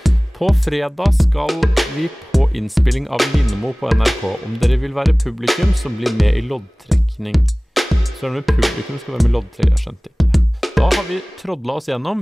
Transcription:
\new DrumStaff \with { instrumentName = "Drums" } \drummode { \time 4/4 \tempo 4 = 105 <hh bd>8. bd16 hh8. bd16 <hh bd>8 sn16 <bd ss>16 <hc hh sn>4 | <hh bd>8. bd16 hh8 <hc sn>16 bd16 hh8. <bd ss>16 <hc hh sn>4 | <hh bd>8. bd16 hh8 <hc sn>16 bd16 hh8 sn16 bd16 r4 | <hh bd>8. bd16 hh8 <hc sn>16 bd16 hh8. <bd ss>16 <hc hh sn>4 |
<hh bd>8. bd16 hh8. bd16 <hh bd>8 sn16 <bd ss>16 <hc hh sn>4 | }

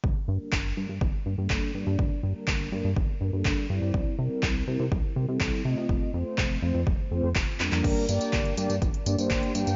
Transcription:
<<
  \new Staff \with { instrumentName = "Analog polysynth" } { \time 4/4 \key g \minor \tempo 4 = 123 r8 <g bes d' bes'>4 <g bes d' bes'>16 r8. <g bes d' bes'>16 <g bes d' a'>8. <g bes d' d''>8~ | <g bes d' d''>8 <g bes d' bes'>4 <g bes d' bes'>16 r8. <g bes d' bes'>16 <g bes d' a'>8. <g c' e' d''>8~ | <g c' e' d''>8 <g c' e' bes'>4 <g c' e' bes'>16 r8. <g c' e' bes'>16 <g c' e' a'>8. <a c' f' ees''>8~ | <a c' f' ees''>8 <a c' f' c''>4 <a c' f' c''>16 r8. <a c' f' c''>16 r8. <g bes d' bes'>8~ |
<g bes d' bes'>8 <bes d' g' d''>4 <bes d' g' d''>16 r8. <bes d' g' d''>16 <bes d' g' c''>8. <bes d' g' g''>8 | }
  \new Staff \with { instrumentName = "Analog synth bass" } { \clef bass \time 4/4 \key g \minor g,,16 r16 g,16 r16 g,,8 g,16 g,16 g,,16 r16 g,16 g,16 g,,16 r16 g,16 g,16 | g,,16 r16 g,16 r16 g,,8 g,16 g,16 g,,16 r16 g,16 g,16 g,,16 r16 g,16 g,16 | c,16 r16 c16 r16 c,8 c16 c16 c,16 r16 c16 c16 c,16 r16 c16 c16 | f,,16 r16 f,16 r16 f,,8 f,16 f,16 f,,16 r16 f,16 f,16 f,,16 r16 f,16 f,16 |
g,,16 r16 g,16 r16 g,,8 g,16 g,16 g,,16 r16 g,16 g,16 g,,16 r16 g,16 g,16 | }
  \new DrumStaff \with { instrumentName = "Drums" } \drummode { \time 4/4 bd4 <hc bd>4 bd4 <hc bd>4 | bd4 <hc bd>4 bd4 <hc bd>4 | bd4 <hc bd>4 bd4 <hc bd>4 | bd4 <hc bd>4 bd4 <hc bd>8 hc16 hc16 |
<cymc hh bd tamb>16 hh16 <hh tamb>16 <hh tamb>16 <hc hh bd tamb>16 hh16 <hh tamb>16 <hh tamb>16 <hh bd tamb>16 hh16 <hh tamb>16 <hh tamb>16 <hc hh bd>16 hh16 <hh tamb>16 <hh tamb>16 | }
>>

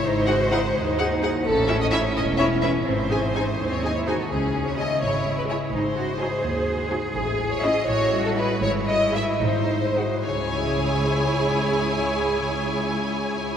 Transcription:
<<
  \new Staff \with { instrumentName = "Violin section" } { \time 6/8 \key cis \minor \tempo 4. = 83 r8 fis''8 fis''8 r8 fis''8 fis''8 | r8 e''8 e''8 r8 e''8 e''8 | r8 gis''8 gis''8 r8 gis''8 gis''8 | r4 gis''8 r4 gis''8 |
r4 gis''8 r4 gis''8 | r4 e''8 r4 e''8 | r4 e''8 r4 fis''8 | gis''2.~ |
gis''2. | }
  \new Staff \with { instrumentName = "Violin section" } { \time 6/8 \key cis \minor bis'2~ bis'8 r8 | a'8. dis''16 e''8 dis''8 cis''8 b'8 | bis'4.~ bis'16 cis''16 dis''16 cis''16 bis'16 a'16 | gis'8. cis''16 dis''8 cis''8. b'16 cis''8 |
bis'2~ bis'8 r8 | gis'8. cis''16 dis''8 cis''8. a'16 b'8 | cis''8 dis''8 e''8 bis'4. | cis''2.~ |
cis''2. | }
  \new Staff \with { instrumentName = "Viola section" } { \time 6/8 \key cis \minor r8 <dis' gis'>8 <dis' gis'>8 r8 <dis' gis'>8 <dis' gis'>8 | r8 <cis' e'>8 <cis' e'>8 r8 <cis' e'>8 <cis' e'>8 | r8 <dis' gis'>8 <dis' gis'>8 r8 <dis' gis'>8 <dis' gis'>8 | r4 <e' gis'>8 r4 <e' gis'>8 |
r4 <dis' fis'>8 r4 <dis' fis'>8 | r4 <cis' e'>8 r4 <e' g'>8 | r4 <e' gis'>8 r4 <dis' gis'>8 | <e' gis'>2.~ |
<e' gis'>2. | }
  \new Staff \with { instrumentName = "Cello section" } { \time 6/8 \key cis \minor dis'8 fis'8 e'8 dis'4. | cis'2. | bis4. bis8. e'16 fis'8 | cis'4. e'4. |
dis'8 fis'8 gis'2~ | gis'4. fis'4. | e'4. dis'8. r8. | cis,2.~ |
cis,2. | }
  \new Staff \with { instrumentName = "Harp" } { \time 6/8 \key cis \minor <gis, gis gis'>8 gis8 dis''8 gis'8 fis'8 gis8 | a,8 cis'8 cis''8 e'8 cis'8 e8 | gis,8 gis8 dis''8 gis'8 gis8 dis8 | cis8 gis8 e''8 gis'8 gis8 cis'8 |
gis,8 gis8 dis''8 gis'8 fis'8 gis8 | a,8 gis8 <e' cis''>8 a,8 g8 <e' e''>8 | gis,8 gis8 <e' e''>8 gis,8 gis8 <fis' dis''>8 | <cis gis cis' gis' e'' gis''>2.~ |
<cis gis cis' gis' e'' gis''>2. | }
  \new Staff \with { instrumentName = "Double bass section" } { \clef bass \time 6/8 \key cis \minor gis,,4. dis,4. | a,,4. e,,4. | gis,,4. dis,4. | cis,4. gis,,4. |
gis,,4. dis,4. | a,,4. a,,4. | gis,,4. gis,,4. | cis,2.~ |
cis,2. | }
>>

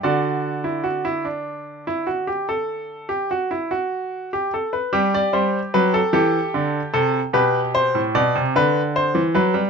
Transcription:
<<
  \new Staff \with { instrumentName = "Grand piano" } { \time 12/8 \key g \major \tempo 4. = 50 << { d''1~ d''4. r8 | r16 d''16 c''8 b'16 a'16 g'4 a'8 b'8 c''8 d''8 b'8 c''8 b'8 | } \\ { fis'8. e'16 fis'16 e'16 d'8. e'16 fis'16 g'16 a'8. g'16 fis'16 e'16 fis'8. g'16 a'16 b'16 | g'4. a'4. g'2. | } >> }
  \new Staff \with { instrumentName = "Grand piano" } { \clef bass \time 12/8 \key g \major d1~ d4. r8 | g8 g8 fis8 e8 d8 c8 b,8. a,16 b,16 c16 d8. e16 fis16 g16 | }
>>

